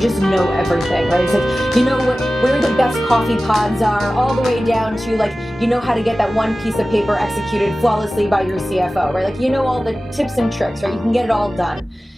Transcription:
Already playing: fingered electric bass D2, upright piano A#2 G3 A#3 D4 D#4 A#4, tonewheel organ D3 G3 A#3 D4 G4, saxophone section D4 G4
0.20 saxophone section B3 D4 G4, tambourine
0.36 fingered electric bass G1, upright piano G2 G#3 D4 F4 G4 B4, tonewheel organ F3 G#3 A#3 D4 G4, tambourine
0.43 tonewheel organ B3
0.65 fingered electric bass G#1, tambourine
0.81 fingered electric bass G#1, upright piano G#3 D4 F4 G4 B4, saxophone section B4, clap, tambourine
1.10 fingered electric bass B1, saxophone section D#4 G4 C5, tambourine
1.27 fingered electric bass C2, upright piano C3 A#3 C4 D#4 G4 C5, tonewheel organ D#3 G3 A#3 C4 G4, tambourine
1.56 fingered electric bass G#1, saxophone section D#4 G4 C5, tambourine
1.73 fingered electric bass A#1, upright piano A#3 C4 D#4 G4 C5, clap, tambourine
2.01 clap, tambourine
2.18 fingered electric bass C2, upright piano A#3 C4 D#4 G4 D#5, saxophone section D#4 G4 C5, tambourine
2.46 fingered electric bass D2, tambourine
2.63 fingered electric bass D#2, upright piano A#3 C4 D#4 G4 D5, clap, tambourine
2.92 saxophone section D#4 G4 A#4, tambourine
3.09 fingered electric bass A#1, upright piano A#2 A#3 D#4 G4, tonewheel organ A#3 D#4 G4, tambourine
3.37 fingered electric bass D#2, saxophone section G4, tambourine
3.55 fingered electric bass C2, upright piano A#3 D#4 F4, saxophone section A#3 D#4 G4, clap, tambourine
3.84 tambourine
3.99 fingered electric bass A#1, upright piano A#2 G#3 A#3 D4 F4 A#4, tonewheel organ F3 G#3 A#3 D4 G#4, clean electric guitar C5, tambourine
4.29 clean electric guitar D4 A#4, tambourine
4.45 fingered electric bass G1, upright piano G#3 A#3 D4 F4 A#4, clean electric guitar G#3 F4, clap, tambourine
4.74 fingered electric bass G#1, tambourine
4.91 fingered electric bass A#1, upright piano A#2 G#3 D4 F4 A#4, tonewheel organ F3 A#3 D4 G#4, harmonica F4
5.20 fingered electric bass D2
5.36 fingered electric bass C2, upright piano G#3 D4 F4 A#4
5.82 fingered electric bass A#1, upright piano G#3 D4 F4 C5, harmonica G#4
6.11 fingered electric bass G#1
6.28 fingered electric bass G1, upright piano G#3 D4 F4 A#4
6.57 fingered electric bass G#1
6.73 fingered electric bass A#1, upright piano A#2 G3 C#4 D#4 A#4, tonewheel organ D#3 A#3 C#4 G4, harmonica A#4
7.03 fingered electric bass C2
7.20 fingered electric bass C#2, upright piano G3 C#4 D#4 G4
7.64 fingered electric bass D#2, tonewheel organ D#3 A#3 C#4 G4, upright piano D#3 G3 C#4 D#4 A#4
7.94 upright piano D#5
8.11 fingered electric bass F1, upright piano G3 C#4 D#4 A#4 G5
8.40 fingered electric bass G1, upright piano C6
8.56 fingered electric bass G#1, upright piano G#2 G#3 D#4 G4 C5, tonewheel organ D#3 G#3 C4 G4
8.86 fingered electric bass F1
9.02 fingered electric bass G1, upright piano G#3 D#4 G4 A#4
9.48 fingered electric bass G#1, upright piano G#3 D#4 G4 A#4
9.77 fingered electric bass D#2
9.94 fingered electric bass G1, upright piano C5 F5
10.23 fingered electric bass G#1, upright piano D5 G5
10.39 fingered electric bass A#1, upright piano A#2 A#3 D4 F4 D5, tonewheel organ F3 A#3 D4 A4
10.45 tonewheel organ A#4
10.68 fingered electric bass D2
10.85 fingered electric bass F2, upright piano A#3 D4 F4 D5
11.30 fingered electric bass A#1, upright piano A#3 D4 F4 D5
11.76 fingered electric bass G#1, tonewheel organ F4 D5, saxophone section G4, upright piano G4 C5

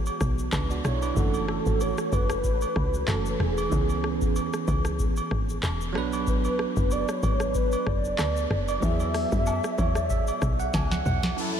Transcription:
Already playing: tine electric piano E3 G#3 B3 F#4
0.06 high agogo, shaker
0.21 log drum bass B1, kick, cross-stick, shaker
0.39 shaker
0.53 log drum bass C#2, tine electric piano D4 B4, kick, cross-stick, clap, high agogo, low woodblock, shaker
0.70 tine electric piano F#4 D5, shaker
0.84 log drum bass B1, tine electric piano E4 C#5, cross-stick, shaker
1.02 tine electric piano D4 B4, high agogo, shaker
1.14 log drum bass F#1, tine electric piano E3 A3 C#4, soft synth lead A4, kick, shaker
1.19 tine electric piano F#4
1.34 high agogo, shaker
1.48 cross-stick
1.66 log drum bass G#1, kick, shaker
1.81 soft synth lead C#5, high agogo, shaker
1.98 cross-stick, shaker
2.12 log drum bass F#1, soft synth lead B4, kick, high agogo, shaker
2.30 cross-stick, shaker
2.44 kick, shaker
2.61 high agogo, shaker
2.76 log drum bass C#2, kick, cross-stick
2.94 shaker
3.07 log drum bass F#1, tine electric piano E3 A3 C#4 F#4, soft synth lead A4, cross-stick, clap, high agogo, low woodblock, shaker
3.26 shaker
3.40 log drum bass E1, soft synth lead G#4, cross-stick
3.58 high agogo, shaker
3.69 log drum bass C#2, tine electric piano E3 B3 C#4, kick, shaker
3.74 tine electric piano G#4
3.89 high agogo, shaker
4.04 cross-stick
4.21 log drum bass E2, kick, shaker
4.36 high agogo, shaker
4.53 cross-stick, shaker
4.68 log drum bass C#2, kick, high agogo, shaker
4.85 cross-stick, shaker
4.99 kick, shaker
5.17 high agogo, shaker
5.31 log drum bass G#1, kick, cross-stick
5.49 shaker
5.63 log drum bass E1, cross-stick, clap, high agogo, low woodblock, shaker
5.81 shaker
5.93 log drum bass B1, tine electric piano F#3 B3 D4, cross-stick
5.98 tine electric piano B4
6.13 high agogo, shaker
6.27 soft synth lead B4, kick, shaker
6.44 high agogo, shaker
6.59 cross-stick
6.76 log drum bass F#1, kick, shaker
6.91 soft synth lead D5, high agogo, shaker
7.08 soft synth lead C#5, cross-stick, shaker
7.23 log drum bass G#1, kick, high agogo, shaker
7.40 cross-stick, shaker
7.54 soft synth lead B4, kick, shaker
7.72 high agogo, shaker
7.87 log drum bass F#1, soft synth lead D5, kick, cross-stick
8.05 shaker
8.18 log drum bass D2, cross-stick, clap, high agogo, low woodblock, shaker
8.36 shaker
8.50 log drum bass F#1, cross-stick
8.68 soft synth lead D5, high agogo, shaker
8.80 log drum bass E2, tine electric piano F#3 B3 E4, soft synth lead E5, kick, shaker
8.85 tine electric piano G#4
9.00 high agogo, shaker
9.14 cross-stick, open hi-hat, shaker
9.32 log drum bass F#2, kick, shaker
9.46 high agogo, low woodblock, shaker
9.64 cross-stick, shaker
9.78 log drum bass E2, tine electric piano C#5, kick, high agogo, shaker
9.95 tine electric piano D5, cross-stick, shaker
10.10 tine electric piano E5, kick, shaker
10.27 high agogo, shaker
10.42 log drum bass B1, kick, cross-stick, shaker
10.60 tine electric piano F#5, shaker
10.74 log drum bass C#2, tine electric piano G#5, kick, snare, high agogo, low woodblock, shaker
10.91 tine electric piano F#5, snare, shaker
11.06 log drum bass B1, tine electric piano F#5, mid tom, shaker
11.23 snare, high agogo, shaker
11.35 tine electric piano F#3 C#4 E4, string section F#3 E4 A4, downlifter
11.40 tine electric piano A4

